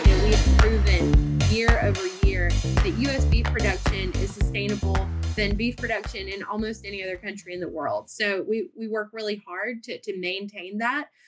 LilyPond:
<<
  \new Staff \with { instrumentName = "Analog synth bass" } { \clef bass \time 4/4 \key c \major \tempo 4 = 110 g,,8. c,4 d,8. f,,16 r8 g,,16 r8 | g,,8. c,4 d,8. c,16 g,,16 g,,16 r16 g,,16 r16 | c,8. e,4 g,,8. g,,16 r8 c,16 r8 | c,8. e,4 g,,8. e,16 c,16 c,16 r16 c,16 r16 | }
  \new DrumStaff \with { instrumentName = "Drums" } \drummode { \time 4/4 <cymc bd>8 hho8 <hc bd>8 hho8 bd8 hho8 <hc bd>8 hho8 | bd8 hho8 <hc bd>8 hho8 bd16 hc16 hho8 <hc bd>8 hho8 | bd8 hho8 <hc bd>8 hho8 bd8 hho8 <hc bd>8 hho8 | bd8 hho8 <hc bd>8 hho8 bd16 hc16 hho8 <hc bd>8 hho8 | }
>>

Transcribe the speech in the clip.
You know, we have proven year over year that US beef production is sustainable than beef production in almost any other country in the world. So we we work really hard to to maintain that,